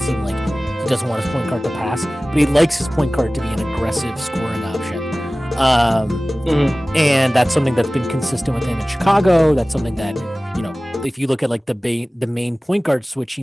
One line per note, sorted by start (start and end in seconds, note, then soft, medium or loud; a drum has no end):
0.00 0.61 C2 loud
0.00 0.28 C4 medium
0.00 0.31 G4 loud
0.00 0.27 C5 medium
0.08 0.27 C3 medium
0.08 0.27 E3 medium
0.08 0.27 A3 medium
0.08 0.28 C4 medium
0.08 0.27 E4 medium
0.08 cowbell loud
0.08 high conga soft
0.08 maracas medium
0.28 0.47 E3 medium
0.28 0.47 A3 medium
0.28 0.50 C4 medium
0.28 0.47 C4 medium
0.28 0.66 E4 medium
0.28 0.47 E4 medium
0.28 0.50 A4 loud
0.28 high conga soft
0.28 maracas medium
0.47 0.85 E3 medium
0.47 0.85 A3 medium
0.47 0.85 C4 medium
0.47 0.87 E4 medium
0.47 0.85 E4 medium
0.47 0.86 C5 loud
0.47 cowbell medium
0.47 high conga loud
0.47 maracas medium
0.67 1.21 G2 loud
0.67 0.86 C5 medium
0.67 maracas soft
0.86 1.05 C4 medium
0.86 1.05 G4 medium
0.86 1.04 G4 loud
0.86 muted nylon-string guitar stroke medium
0.86 cowbell loud
0.86 high conga soft
0.86 low conga medium
0.86 maracas medium
1.05 1.60 C4 medium
1.05 1.60 A4 loud
1.05 1.43 C5 medium
1.05 high conga soft
1.25 2.16 F2 medium
1.25 1.43 E3 medium
1.25 1.44 A3 medium
1.25 1.43 C4 medium
1.25 1.43 E4 medium
1.25 cowbell medium
1.25 high conga loud
1.25 maracas medium
1.44 1.63 E3 medium
1.44 1.63 A3 medium
1.44 1.63 C4 medium
1.44 1.63 E4 medium
1.44 1.63 A4 medium
1.44 high conga medium
1.44 maracas soft
1.63 1.82 D3 medium
1.63 1.82 A3 medium
1.63 2.02 C4 medium
1.63 1.83 C4 medium
1.63 1.85 F4 medium
1.63 1.82 F4 medium
1.63 1.87 C5 loud
1.63 cowbell loud
1.63 high conga soft
1.63 maracas medium
1.83 2.01 A3 medium
1.83 2.23 C4 medium
1.83 2.01 C4 medium
1.83 2.02 F4 medium
1.83 2.26 A4 loud
1.83 high conga soft
2.02 2.40 D3 medium
2.02 2.40 A3 medium
2.02 2.41 C4 medium
2.02 2.40 F4 medium
2.02 2.41 F4 medium
2.02 cowbell medium
2.02 high conga loud
2.02 maracas medium
2.22 2.58 C2 loud
2.22 2.61 C4 medium
2.22 2.62 G4 loud
2.22 high conga soft
2.22 maracas soft
2.41 2.60 C4 medium
2.41 muted nylon-string guitar stroke medium
2.41 cowbell loud
2.41 high conga soft
2.41 maracas medium
2.61 2.79 B1 medium
2.61 2.98 F4 medium
2.61 high conga soft
2.79 3.71 C2 medium
2.79 2.98 D3 soft
2.79 2.98 A3 medium
2.79 2.86 A3 medium
2.79 2.98 C4 medium
2.79 2.97 F4 medium
2.79 2.87 F4 medium
2.79 cowbell medium
2.79 high conga loud
2.79 maracas medium
2.84 2.92 G3 medium
2.84 2.93 E4 medium
2.90 3.00 A3 medium
2.90 3.00 F4 medium
2.98 3.18 A3 medium
2.98 3.18 C4 medium
2.98 3.17 F4 medium
2.98 3.37 C5 medium
2.98 cowbell medium
2.98 high conga medium
2.98 maracas soft
3.18 3.37 C3 medium
3.18 3.37 E3 medium
3.18 3.37 A3 medium
3.18 3.37 C4 medium
3.18 3.36 E4 medium
3.18 cowbell loud
3.18 high conga soft
3.18 maracas medium
3.38 3.56 E3 medium
3.38 3.56 A3 medium
3.38 3.58 C4 medium
3.38 3.56 C4 medium
3.38 3.57 E4 medium
3.38 3.76 E4 medium
3.38 3.59 A4 loud
3.38 high conga soft
3.57 3.95 E3 medium
3.57 3.96 A3 medium
3.57 3.96 C4 medium
3.57 3.98 E4 medium
3.57 3.96 E4 medium
3.57 3.98 C5 loud
3.57 cowbell medium
3.57 high conga loud
3.57 maracas medium
3.77 4.31 E2 medium
3.77 3.96 C5 medium
3.77 high conga soft
3.77 maracas soft
3.96 4.16 C4 medium
3.96 4.18 G4 loud
3.96 4.15 G4 medium
3.96 muted nylon-string guitar stroke medium
3.96 cowbell loud
3.96 high conga soft
3.96 low conga medium
3.96 maracas medium
4.16 4.73 C4 loud
4.16 4.74 A4 loud
4.16 4.54 C5 medium
4.16 high conga soft
4.16 low conga medium
4.35 5.26 F2 medium
4.35 4.54 E3 medium
4.35 4.54 A3 medium
4.35 4.54 C4 medium
4.35 4.53 E4 medium
4.35 cowbell medium
4.35 high conga medium
4.35 maracas medium
4.54 4.73 E3 medium
4.54 4.73 A3 medium
4.54 4.73 C4 medium
4.54 4.73 E4 medium
4.54 4.73 A4 medium
4.54 high conga medium
4.54 maracas soft
4.73 4.92 D3 medium
4.73 4.93 A3 medium
4.73 4.93 C4 medium
4.73 4.92 C4 medium
4.73 5.12 C4 medium
4.73 4.92 F4 medium
4.73 4.96 A4 loud
4.73 cowbell loud
4.73 high conga soft
4.73 maracas medium
4.93 5.11 A3 medium
4.93 5.34 C4 medium
4.93 5.12 C4 medium
4.93 5.12 F4 medium
4.93 5.35 G4 loud
4.93 high conga soft
5.12 5.50 D3 medium
5.12 5.50 A3 medium
5.12 5.50 C4 medium
5.12 5.51 F4 medium
5.12 5.50 F4 medium
5.12 cowbell medium
5.12 high conga loud
5.12 maracas medium
5.32 5.86 C2 medium
5.32 5.71 A3 medium
5.32 5.72 F4 medium
5.32 high conga soft
5.32 maracas soft
5.51 5.71 C4 medium
5.51 muted nylon-string guitar stroke medium
5.51 cowbell loud
5.51 high conga soft
5.51 maracas medium
5.71 6.09 F4 medium
5.71 high conga soft
5.71 maracas medium
5.90 6.81 C2 loud
5.90 6.09 D3 medium
5.90 6.09 A3 medium
5.90 6.09 C4 medium
5.90 6.08 F4 medium
5.90 cowbell medium
5.90 high conga medium
5.90 maracas medium
6.09 6.29 A3 medium
6.09 6.29 C4 medium
6.09 6.28 F4 medium
6.09 6.47 C5 medium
6.09 cowbell medium
6.09 high conga medium
6.09 maracas soft
6.29 6.48 C3 medium
6.29 6.48 E3 medium
6.29 6.48 A3 medium
6.29 6.48 C4 medium
6.29 6.47 E4 medium
6.29 cowbell loud
6.29 maracas medium
6.48 6.66 E3 medium
6.48 6.67 A3 medium
6.48 6.86 C4 medium
6.48 6.67 C4 medium
6.48 6.86 E4 medium
6.48 6.67 E4 medium
6.48 6.89 G4 loud
6.48 high conga soft
6.48 maracas medium
6.67 7.05 E3 medium
6.67 7.06 A3 medium
6.67 7.06 C4 medium
6.67 7.06 E4 medium
6.67 cowbell medium
6.67 high conga loud
6.67 maracas medium
6.86 7.41 G2 loud
6.86 7.07 C4 medium
6.86 7.09 A4 loud
6.86 7.06 C5 medium
6.86 high conga soft
6.86 maracas soft
7.05 7.46 G4 medium
7.05 7.25 G4 medium
7.05 7.48 D5 loud
7.05 muted nylon-string guitar stroke medium
7.05 cowbell loud
7.05 high conga soft
7.05 low conga medium
7.05 maracas medium
7.26 7.64 C5 medium
7.26 high conga soft
7.26 maracas medium
7.45 8.36 F2 medium
7.45 7.64 E3 medium
7.45 7.64 A3 medium
7.45 7.64 C4 medium
7.45 7.65 E4 medium
7.45 7.63 E4 medium
7.45 7.66 C5 loud
7.45 cowbell medium
7.45 high conga medium
7.45 maracas medium
7.63 7.83 E3 medium
7.63 7.83 A3 medium
7.63 7.83 C4 medium
7.63 7.82 D4 medium
7.63 7.83 E4 medium
7.63 7.84 A4 medium
7.63 7.83 B4 medium
7.63 maracas soft
7.83 8.02 D3 medium
7.83 8.03 A3 medium
7.83 8.19 C4 medium
7.83 8.22 C4 medium
7.83 8.03 C4 medium
7.83 8.02 F4 medium
7.83 8.20 A4 loud
7.83 cowbell loud
7.83 high conga soft
7.83 maracas medium
8.03 8.22 A3 medium
8.03 8.22 C4 medium
8.03 8.22 F4 medium
8.03 high conga soft
8.03 maracas medium
8.21 8.60 D3 medium
8.21 8.60 A3 medium
8.21 8.30 C4 medium
8.21 8.60 C4 medium
8.21 8.60 F4 medium
8.21 8.31 G4 medium
8.21 cowbell medium
8.21 high conga loud
8.21 maracas medium
8.41 8.96 C2 loud
8.41 9.15 C4 medium
8.41 9.15 G4 loud
8.41 maracas soft
8.61 8.80 C4 medium
8.61 muted nylon-string guitar stroke medium
8.61 cowbell loud
8.61 high conga soft
8.61 maracas medium
8.80 9.18 F4 medium
8.80 high conga soft
8.80 maracas medium
9.00 9.91 C2 medium
9.00 9.18 D3 medium
9.00 9.19 A3 medium
9.00 9.18 C4 medium
9.00 9.18 F4 medium
9.00 cowbell medium
9.00 high conga loud
9.00 maracas medium
9.19 9.38 A3 medium
9.19 9.38 C4 medium
9.19 9.38 F4 medium
9.19 9.38 C5 medium
9.19 cowbell medium
9.19 high conga medium
9.19 maracas soft
9.38 9.77 C3 medium
9.38 9.76 E3 medium
9.38 9.77 A3 medium
9.38 9.77 C4 medium
9.38 9.77 E4 medium
9.38 cowbell loud
9.38 high conga soft
9.38 maracas medium
9.58 9.96 G4 medium
9.58 high conga soft
9.58 maracas medium
9.77 9.96 E3 medium
9.77 9.96 A3 medium
9.77 9.96 C4 medium
9.77 9.95 E4 medium
9.77 cowbell medium
9.77 high conga loud
9.77 maracas medium
9.96 10.51 G2 medium
9.96 10.15 E3 medium
9.96 10.15 A3 medium
9.96 10.15 C4 medium
9.96 10.15 E4 medium
9.96 10.16 E4 medium
9.96 high conga soft
9.96 maracas soft
10.16 10.37 E4 medium
10.16 10.35 C5 medium
10.16 muted nylon-string guitar stroke medium
10.16 cowbell loud
10.16 high conga soft
10.16 low conga medium
10.16 maracas medium
10.35 10.58 F4 medium
10.35 10.73 G4 medium
10.35 high conga soft
10.54 11.05 F2 medium
10.54 10.93 E3 soft
10.54 10.93 A3 medium
10.54 10.93 C4 medium
10.54 10.94 E4 medium
10.54 10.75 G4 medium
10.54 cowbell medium
10.54 high conga medium
10.54 maracas medium
10.74 10.93 C4 medium
10.74 10.97 G#4 medium
10.74 maracas soft
10.93 11.05 D3 medium
10.93 11.05 A3 medium
10.93 11.05 C4 medium
10.93 11.05 F4 medium
10.93 11.05 A4 medium
10.93 cowbell loud
10.93 high conga soft
10.93 maracas medium